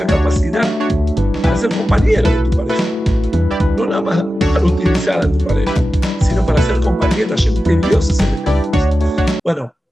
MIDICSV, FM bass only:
0, 0, Header, 1, 2, 480
1, 0, Start_track
1, 0, Tempo, 540541
1, 77, Time_signature, 4, 2, 24, 8
1, 8345, End_track
2, 0, Start_track
2, 0, Title_t, "FM bass"
2, 0, Program_c, 0, 39
2, 80, Note_on_c, 0, 38, 103
2, 393, Note_off_c, 0, 38, 0
2, 802, Note_on_c, 0, 38, 79
2, 990, Note_off_c, 0, 38, 0
2, 1043, Note_on_c, 0, 31, 112
2, 1165, Note_off_c, 0, 31, 0
2, 1199, Note_on_c, 0, 35, 45
2, 1231, Note_off_c, 0, 35, 0
2, 1280, Note_on_c, 0, 35, 95
2, 1403, Note_off_c, 0, 35, 0
2, 1678, Note_on_c, 0, 31, 93
2, 1743, Note_off_c, 0, 31, 0
2, 1762, Note_on_c, 0, 33, 94
2, 1884, Note_off_c, 0, 33, 0
2, 1919, Note_on_c, 0, 34, 92
2, 1983, Note_off_c, 0, 34, 0
2, 2000, Note_on_c, 0, 35, 100
2, 2313, Note_off_c, 0, 35, 0
2, 2722, Note_on_c, 0, 33, 83
2, 2911, Note_off_c, 0, 33, 0
2, 2964, Note_on_c, 0, 40, 111
2, 3085, Note_off_c, 0, 40, 0
2, 3119, Note_on_c, 0, 38, 49
2, 3151, Note_off_c, 0, 38, 0
2, 3202, Note_on_c, 0, 38, 73
2, 3324, Note_off_c, 0, 38, 0
2, 3919, Note_on_c, 0, 38, 102
2, 4233, Note_off_c, 0, 38, 0
2, 4641, Note_on_c, 0, 38, 84
2, 4830, Note_off_c, 0, 38, 0
2, 4883, Note_on_c, 0, 31, 100
2, 5004, Note_off_c, 0, 31, 0
2, 5040, Note_on_c, 0, 35, 45
2, 5072, Note_off_c, 0, 35, 0
2, 5120, Note_on_c, 0, 35, 85
2, 5243, Note_off_c, 0, 35, 0
2, 5517, Note_on_c, 0, 31, 96
2, 5582, Note_off_c, 0, 31, 0
2, 5602, Note_on_c, 0, 33, 92
2, 5724, Note_off_c, 0, 33, 0
2, 5758, Note_on_c, 0, 34, 93
2, 5823, Note_off_c, 0, 34, 0
2, 5840, Note_on_c, 0, 35, 110
2, 6153, Note_off_c, 0, 35, 0
2, 6560, Note_on_c, 0, 33, 85
2, 6750, Note_off_c, 0, 33, 0
2, 6801, Note_on_c, 0, 40, 101
2, 6923, Note_off_c, 0, 40, 0
2, 6958, Note_on_c, 0, 38, 49
2, 6991, Note_off_c, 0, 38, 0
2, 7040, Note_on_c, 0, 38, 82
2, 7163, Note_off_c, 0, 38, 0
2, 7282, Note_on_c, 0, 31, 96
2, 7404, Note_off_c, 0, 31, 0
2, 7523, Note_on_c, 0, 37, 89
2, 7645, Note_off_c, 0, 37, 0
2, 7759, Note_on_c, 0, 38, 107
2, 8073, Note_off_c, 0, 38, 0
2, 8345, End_track
0, 0, End_of_file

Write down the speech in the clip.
la capacidad para ser compañero de tu pareja. No nada más para utilizar a tu pareja, sino para ser compañero. Hashem te dio esos elementos. Bueno,